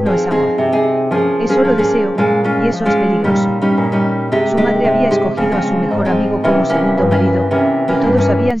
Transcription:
\new Staff \with { instrumentName = "Nylon-string guitar" } { \time 4/4 \key f \minor \tempo 4 = 113 << { <c' ees' aes'>8 <c' ees' aes'>8. <c' ees' aes'>8. <bes des' aes'>8. <bes des' aes'>8 <bes des' aes'>8. | <aes des' f'>8 <aes des' f'>8 r16 <aes des' f'>8. <g des' ees'>8. <g des' ees'>8 <g des' ees'>8. | <aes ees' g'>16 r16 <aes ees' g'>4 <aes ees' g'>16 r16 <f aes c'>16 <f aes c'>4 <f aes c'>8. | <e bes des'>16 r16 <e bes des'>8. <e bes des'>8. <e bes des'>8. <e bes des'>8 <e bes des'>8. | } \\ { f4 c4 f4 f4 | bes,4 f4 bes,4 bes,4 | c4 c4 des4 aes,4 | c4 g,4 c4 g,4 | } >> }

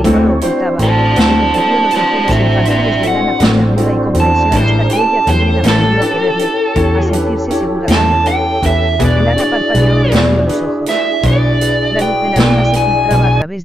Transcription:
<<
  \new Staff \with { instrumentName = "Lead electric guitar" } { \time 12/8 \key d \major \tempo 4. = 54 r4 <c'' a''>8 <c'' a''>8 <c'' a''>8 <c'' a''>8 <c'' e''>8 <c'' e''>8 fis''8 r4 a''8 | c''8 a''8 c''8 a'2 r4 a''8 g''8 e''8 | d''8 d''4 r4 e''8 d''4 g''4 gis''4 | }
  \new Staff \with { instrumentName = "Tonewheel organ" } { \time 12/8 \key d \major <dis' g' cis''>8 <d' fis' c''>1~ <d' fis' c''>4. | <d' gis' bes'>8 <cis' g' a'>1~ <cis' g' a'>4. | <d' e' gis'>1. | }
  \new Staff \with { instrumentName = "Upright piano" } { \time 12/8 \key d \major <c' e' fis' a'>8 <c' e' fis' c''>8 <c' e' fis' a'>8 <c' e' fis' a'>8 <c' e' fis' a'>8 <c' e' fis' b'>8 <c' e' fis' a'>8 <c' e' fis' b'>8 <c' e' fis' a'>8 <c' e' fis' a'>8 <c' e' fis' a'>8 <c' e' fis' a'>8 | <cis' e' g' b'>8 <cis' e' g' b'>8 <cis' e' g' b'>8 <cis' e' g' b'>8 <cis' e' g' b'>8 <cis' e' g' b'>8 <cis' e' g' cis''>8 <cis' e' g' b'>8 <cis' e' g' cis''>8 <cis' e' g' a'>8 <cis' e' g' b'>8 <cis' e' g' b'>8 | <d' fis' gis' b'>8 <d' fis' gis' cis''>8 <d' fis' gis' b'>8 <d' fis' gis' d''>8 <d' fis' gis' b'>8 <d' fis' gis' b'>8 <d' fis' gis' b'>8 <d' fis' gis' b'>8 <d' fis' gis' b'>8 <d' fis' gis' d''>8 <d' fis' gis' b'>8 <d' fis' gis' b'>8 | }
  \new Staff \with { instrumentName = "Clean electric guitar" } { \time 12/8 \key d \major <d a c' fis'>8 r4 <d a c' fis'>8 r2 r8 <d a c' fis'>8 r4 | <a, g cis' e'>8 r4 <a, g cis' e'>8 r2 r8 <a, g cis' e'>8 r4 | <e b d' gis'>8 r4 <e b d' gis'>8 r2 r8 <e b d' gis'>8 r4 | }
  \new Staff \with { instrumentName = "Fingered electric bass" } { \clef bass \time 12/8 \key d \major d,8 r8 a,,8 d,8 r4 a,,4. a,,4 e,8 | a,,8 r8 e,8 a,,8 r4 e,4. e,4 e,8 | e,,8 r8 b,,8 e,,8 r4 b,,4. b,,4 b,,8 | }
  \new DrumStaff \with { instrumentName = "Drums" } \drummode { \time 12/8 <hh bd>8 hh8 hh8 <hh sn>8 hh8 <hh sn>8 <hh bd>8 hh8 hh8 <hh sn>8 hh8 hh8 | <hh bd>8 hh8 hh8 <hh sn>8 hh8 hh8 <hh bd>8 hh8 hh8 <hh sn>8 hh8 <hh bd>8 | <hh bd>8 hh8 hh8 <hh sn>8 hh8 <hh sn>8 <hh bd>8 hh8 hh8 <hh sn>8 hh8 hh8 | }
>>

